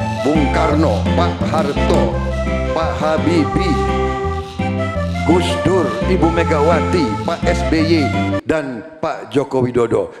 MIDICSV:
0, 0, Header, 1, 5, 480
1, 0, Start_track
1, 0, Key_signature, 0, "major"
1, 0, Tempo, 353774
1, 957, Time_signature, 4, 2, 24, 8
1, 11390, End_track
2, 0, Start_track
2, 0, Title_t, "Accordion"
2, 0, Program_c, 0, 21
2, 0, Note_on_c, 0, 81, 82
2, 226, Note_off_c, 0, 81, 0
2, 234, Note_on_c, 0, 76, 83
2, 469, Note_off_c, 0, 76, 0
2, 474, Note_on_c, 0, 79, 85
2, 706, Note_on_c, 0, 69, 87
2, 708, Note_off_c, 0, 79, 0
2, 714, Note_on_c, 0, 77, 102
2, 934, Note_off_c, 0, 69, 0
2, 948, Note_off_c, 0, 77, 0
2, 2415, Note_on_c, 0, 76, 100
2, 2518, Note_off_c, 0, 76, 0
2, 2646, Note_on_c, 0, 74, 89
2, 2751, Note_off_c, 0, 74, 0
2, 2886, Note_on_c, 0, 72, 78
2, 3103, Note_off_c, 0, 72, 0
2, 3124, Note_on_c, 0, 76, 91
2, 3611, Note_on_c, 0, 72, 86
2, 3612, Note_off_c, 0, 76, 0
2, 4049, Note_off_c, 0, 72, 0
2, 4093, Note_on_c, 0, 72, 73
2, 4329, Note_on_c, 0, 69, 70
2, 4330, Note_off_c, 0, 72, 0
2, 4568, Note_off_c, 0, 69, 0
2, 4576, Note_on_c, 0, 67, 87
2, 5952, Note_off_c, 0, 67, 0
2, 6241, Note_on_c, 0, 79, 88
2, 6348, Note_off_c, 0, 79, 0
2, 6482, Note_on_c, 0, 76, 91
2, 6703, Note_off_c, 0, 76, 0
2, 6729, Note_on_c, 0, 74, 83
2, 6834, Note_off_c, 0, 74, 0
2, 6967, Note_on_c, 0, 77, 96
2, 7448, Note_on_c, 0, 74, 90
2, 7456, Note_off_c, 0, 77, 0
2, 7908, Note_off_c, 0, 74, 0
2, 7929, Note_on_c, 0, 74, 87
2, 8166, Note_on_c, 0, 72, 80
2, 8170, Note_off_c, 0, 74, 0
2, 8272, Note_off_c, 0, 72, 0
2, 8406, Note_on_c, 0, 69, 98
2, 9788, Note_off_c, 0, 69, 0
2, 10097, Note_on_c, 0, 77, 81
2, 10329, Note_on_c, 0, 76, 87
2, 10335, Note_off_c, 0, 77, 0
2, 10435, Note_off_c, 0, 76, 0
2, 10562, Note_on_c, 0, 74, 85
2, 10669, Note_off_c, 0, 74, 0
2, 10802, Note_on_c, 0, 77, 96
2, 11247, Note_off_c, 0, 77, 0
2, 11286, Note_on_c, 0, 74, 91
2, 11390, Note_off_c, 0, 74, 0
2, 11390, End_track
3, 0, Start_track
3, 0, Title_t, "Clean electric guitar"
3, 0, Program_c, 1, 27
3, 473, Note_on_c, 1, 60, 77
3, 484, Note_on_c, 1, 65, 56
3, 485, Note_on_c, 1, 69, 80
3, 811, Note_off_c, 1, 60, 0
3, 814, Note_off_c, 1, 65, 0
3, 816, Note_off_c, 1, 69, 0
3, 1436, Note_on_c, 1, 60, 80
3, 1445, Note_on_c, 1, 65, 65
3, 1445, Note_on_c, 1, 69, 99
3, 1771, Note_off_c, 1, 60, 0
3, 1773, Note_off_c, 1, 65, 0
3, 1776, Note_off_c, 1, 69, 0
3, 2389, Note_on_c, 1, 60, 87
3, 2397, Note_on_c, 1, 65, 75
3, 2397, Note_on_c, 1, 69, 99
3, 2727, Note_off_c, 1, 60, 0
3, 2729, Note_off_c, 1, 65, 0
3, 2731, Note_off_c, 1, 69, 0
3, 3336, Note_on_c, 1, 60, 61
3, 3342, Note_on_c, 1, 64, 53
3, 3348, Note_on_c, 1, 67, 65
3, 3680, Note_off_c, 1, 60, 0
3, 3683, Note_off_c, 1, 64, 0
3, 3686, Note_off_c, 1, 67, 0
3, 4298, Note_on_c, 1, 60, 62
3, 4310, Note_on_c, 1, 67, 77
3, 4311, Note_on_c, 1, 64, 54
3, 4642, Note_off_c, 1, 60, 0
3, 4646, Note_off_c, 1, 64, 0
3, 4649, Note_off_c, 1, 67, 0
3, 5261, Note_on_c, 1, 60, 74
3, 5270, Note_on_c, 1, 64, 64
3, 5274, Note_on_c, 1, 67, 80
3, 5606, Note_off_c, 1, 60, 0
3, 5606, Note_off_c, 1, 64, 0
3, 5610, Note_off_c, 1, 67, 0
3, 6226, Note_on_c, 1, 60, 65
3, 6237, Note_on_c, 1, 64, 48
3, 6239, Note_on_c, 1, 67, 72
3, 6568, Note_off_c, 1, 60, 0
3, 6569, Note_off_c, 1, 64, 0
3, 6573, Note_off_c, 1, 67, 0
3, 7187, Note_on_c, 1, 60, 63
3, 7200, Note_on_c, 1, 65, 51
3, 7201, Note_on_c, 1, 69, 70
3, 7529, Note_off_c, 1, 60, 0
3, 7531, Note_off_c, 1, 65, 0
3, 7535, Note_off_c, 1, 69, 0
3, 8158, Note_on_c, 1, 60, 60
3, 8161, Note_on_c, 1, 65, 58
3, 8173, Note_on_c, 1, 69, 56
3, 8494, Note_off_c, 1, 60, 0
3, 8498, Note_off_c, 1, 65, 0
3, 8498, Note_off_c, 1, 69, 0
3, 9112, Note_on_c, 1, 60, 74
3, 9120, Note_on_c, 1, 65, 56
3, 9124, Note_on_c, 1, 69, 82
3, 9452, Note_off_c, 1, 60, 0
3, 9453, Note_off_c, 1, 65, 0
3, 9457, Note_off_c, 1, 69, 0
3, 10072, Note_on_c, 1, 60, 62
3, 10080, Note_on_c, 1, 65, 59
3, 10088, Note_on_c, 1, 69, 57
3, 10411, Note_off_c, 1, 60, 0
3, 10416, Note_off_c, 1, 65, 0
3, 10417, Note_off_c, 1, 69, 0
3, 11022, Note_on_c, 1, 62, 63
3, 11036, Note_on_c, 1, 67, 49
3, 11036, Note_on_c, 1, 71, 69
3, 11366, Note_off_c, 1, 62, 0
3, 11369, Note_off_c, 1, 67, 0
3, 11373, Note_off_c, 1, 71, 0
3, 11390, End_track
4, 0, Start_track
4, 0, Title_t, "Fingered electric bass"
4, 0, Program_c, 2, 33
4, 0, Note_on_c, 2, 45, 92
4, 190, Note_off_c, 2, 45, 0
4, 482, Note_on_c, 2, 36, 91
4, 863, Note_off_c, 2, 36, 0
4, 955, Note_on_c, 2, 41, 91
4, 1722, Note_off_c, 2, 41, 0
4, 1910, Note_on_c, 2, 45, 97
4, 2103, Note_off_c, 2, 45, 0
4, 2385, Note_on_c, 2, 36, 90
4, 2772, Note_off_c, 2, 36, 0
4, 2867, Note_on_c, 2, 36, 84
4, 3637, Note_off_c, 2, 36, 0
4, 3825, Note_on_c, 2, 40, 78
4, 4021, Note_off_c, 2, 40, 0
4, 4303, Note_on_c, 2, 43, 76
4, 4692, Note_off_c, 2, 43, 0
4, 4786, Note_on_c, 2, 36, 82
4, 5558, Note_off_c, 2, 36, 0
4, 5754, Note_on_c, 2, 40, 74
4, 5947, Note_off_c, 2, 40, 0
4, 6233, Note_on_c, 2, 43, 75
4, 6618, Note_off_c, 2, 43, 0
4, 6715, Note_on_c, 2, 41, 83
4, 7484, Note_off_c, 2, 41, 0
4, 7679, Note_on_c, 2, 45, 80
4, 7870, Note_off_c, 2, 45, 0
4, 8166, Note_on_c, 2, 36, 75
4, 8547, Note_off_c, 2, 36, 0
4, 8635, Note_on_c, 2, 41, 79
4, 9404, Note_off_c, 2, 41, 0
4, 9596, Note_on_c, 2, 45, 83
4, 9789, Note_off_c, 2, 45, 0
4, 10075, Note_on_c, 2, 36, 77
4, 10460, Note_off_c, 2, 36, 0
4, 10554, Note_on_c, 2, 43, 82
4, 11324, Note_off_c, 2, 43, 0
4, 11390, End_track
5, 0, Start_track
5, 0, Title_t, "Drums"
5, 1, Note_on_c, 9, 56, 80
5, 9, Note_on_c, 9, 74, 74
5, 137, Note_off_c, 9, 56, 0
5, 145, Note_off_c, 9, 74, 0
5, 475, Note_on_c, 9, 63, 84
5, 482, Note_on_c, 9, 73, 76
5, 484, Note_on_c, 9, 66, 72
5, 611, Note_off_c, 9, 63, 0
5, 618, Note_off_c, 9, 73, 0
5, 620, Note_off_c, 9, 66, 0
5, 714, Note_on_c, 9, 73, 73
5, 849, Note_off_c, 9, 73, 0
5, 955, Note_on_c, 9, 56, 110
5, 960, Note_on_c, 9, 74, 73
5, 1091, Note_off_c, 9, 56, 0
5, 1095, Note_off_c, 9, 74, 0
5, 1433, Note_on_c, 9, 65, 89
5, 1436, Note_on_c, 9, 63, 91
5, 1439, Note_on_c, 9, 73, 73
5, 1569, Note_off_c, 9, 65, 0
5, 1572, Note_off_c, 9, 63, 0
5, 1575, Note_off_c, 9, 73, 0
5, 1595, Note_on_c, 9, 65, 97
5, 1673, Note_on_c, 9, 73, 71
5, 1730, Note_off_c, 9, 65, 0
5, 1809, Note_off_c, 9, 73, 0
5, 1911, Note_on_c, 9, 63, 85
5, 1915, Note_on_c, 9, 74, 73
5, 1916, Note_on_c, 9, 56, 91
5, 1916, Note_on_c, 9, 66, 84
5, 2046, Note_off_c, 9, 63, 0
5, 2051, Note_off_c, 9, 74, 0
5, 2052, Note_off_c, 9, 56, 0
5, 2052, Note_off_c, 9, 66, 0
5, 2075, Note_on_c, 9, 66, 86
5, 2149, Note_on_c, 9, 63, 100
5, 2210, Note_off_c, 9, 66, 0
5, 2285, Note_off_c, 9, 63, 0
5, 2392, Note_on_c, 9, 66, 80
5, 2394, Note_on_c, 9, 73, 72
5, 2528, Note_off_c, 9, 66, 0
5, 2529, Note_off_c, 9, 73, 0
5, 2551, Note_on_c, 9, 66, 103
5, 2631, Note_on_c, 9, 73, 73
5, 2632, Note_on_c, 9, 64, 73
5, 2687, Note_off_c, 9, 66, 0
5, 2714, Note_on_c, 9, 66, 96
5, 2767, Note_off_c, 9, 73, 0
5, 2768, Note_off_c, 9, 64, 0
5, 2850, Note_off_c, 9, 66, 0
5, 2867, Note_on_c, 9, 74, 63
5, 3002, Note_off_c, 9, 74, 0
5, 3350, Note_on_c, 9, 73, 58
5, 3356, Note_on_c, 9, 63, 76
5, 3485, Note_off_c, 9, 73, 0
5, 3492, Note_off_c, 9, 63, 0
5, 3594, Note_on_c, 9, 73, 61
5, 3729, Note_off_c, 9, 73, 0
5, 3832, Note_on_c, 9, 74, 59
5, 3967, Note_off_c, 9, 74, 0
5, 4072, Note_on_c, 9, 63, 66
5, 4208, Note_off_c, 9, 63, 0
5, 4310, Note_on_c, 9, 63, 74
5, 4314, Note_on_c, 9, 73, 60
5, 4446, Note_off_c, 9, 63, 0
5, 4449, Note_off_c, 9, 73, 0
5, 4554, Note_on_c, 9, 73, 60
5, 4689, Note_off_c, 9, 73, 0
5, 4796, Note_on_c, 9, 74, 64
5, 4931, Note_off_c, 9, 74, 0
5, 5273, Note_on_c, 9, 63, 79
5, 5275, Note_on_c, 9, 73, 61
5, 5409, Note_off_c, 9, 63, 0
5, 5411, Note_off_c, 9, 73, 0
5, 5511, Note_on_c, 9, 73, 61
5, 5646, Note_off_c, 9, 73, 0
5, 5754, Note_on_c, 9, 74, 62
5, 5889, Note_off_c, 9, 74, 0
5, 6228, Note_on_c, 9, 63, 72
5, 6233, Note_on_c, 9, 73, 62
5, 6363, Note_off_c, 9, 63, 0
5, 6369, Note_off_c, 9, 73, 0
5, 6478, Note_on_c, 9, 73, 59
5, 6614, Note_off_c, 9, 73, 0
5, 6710, Note_on_c, 9, 74, 68
5, 6846, Note_off_c, 9, 74, 0
5, 7193, Note_on_c, 9, 73, 61
5, 7196, Note_on_c, 9, 63, 81
5, 7329, Note_off_c, 9, 73, 0
5, 7332, Note_off_c, 9, 63, 0
5, 7437, Note_on_c, 9, 73, 64
5, 7572, Note_off_c, 9, 73, 0
5, 7673, Note_on_c, 9, 74, 68
5, 7809, Note_off_c, 9, 74, 0
5, 7914, Note_on_c, 9, 63, 58
5, 8050, Note_off_c, 9, 63, 0
5, 8153, Note_on_c, 9, 73, 66
5, 8162, Note_on_c, 9, 63, 69
5, 8289, Note_off_c, 9, 73, 0
5, 8298, Note_off_c, 9, 63, 0
5, 8400, Note_on_c, 9, 73, 62
5, 8535, Note_off_c, 9, 73, 0
5, 8637, Note_on_c, 9, 74, 67
5, 8772, Note_off_c, 9, 74, 0
5, 9119, Note_on_c, 9, 73, 59
5, 9124, Note_on_c, 9, 63, 77
5, 9255, Note_off_c, 9, 73, 0
5, 9260, Note_off_c, 9, 63, 0
5, 9358, Note_on_c, 9, 73, 62
5, 9493, Note_off_c, 9, 73, 0
5, 9602, Note_on_c, 9, 74, 64
5, 9738, Note_off_c, 9, 74, 0
5, 9845, Note_on_c, 9, 63, 61
5, 9981, Note_off_c, 9, 63, 0
5, 10077, Note_on_c, 9, 63, 82
5, 10083, Note_on_c, 9, 73, 63
5, 10213, Note_off_c, 9, 63, 0
5, 10219, Note_off_c, 9, 73, 0
5, 10320, Note_on_c, 9, 73, 68
5, 10455, Note_off_c, 9, 73, 0
5, 10557, Note_on_c, 9, 74, 63
5, 10693, Note_off_c, 9, 74, 0
5, 11038, Note_on_c, 9, 63, 86
5, 11045, Note_on_c, 9, 73, 61
5, 11174, Note_off_c, 9, 63, 0
5, 11180, Note_off_c, 9, 73, 0
5, 11282, Note_on_c, 9, 73, 57
5, 11390, Note_off_c, 9, 73, 0
5, 11390, End_track
0, 0, End_of_file